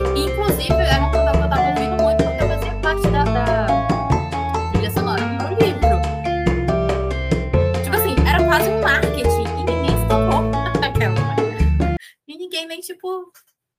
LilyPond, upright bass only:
\new Staff \with { instrumentName = "Upright bass" } { \clef bass \time 4/4 \key d \minor \tempo 4 = 140 c,4. cis,4. d,4~ | d,4. g,,4. a,,4~ | a,,4. e,4. g,4~ | g,4. d,4. c,4~ |
c,4. f,4. d,4~ | d,4. e,4. a,,4~ | a,,4. a,4. d,4 | }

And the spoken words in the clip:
E, inclusive, era um cantor que eu estava ouvindo muito porque fazia parte da, da trilha sonora no meu livro. Tipo Ai. assim, era quase um marketing e ninguém se tocou aquela, né? E ninguém nem, tipo,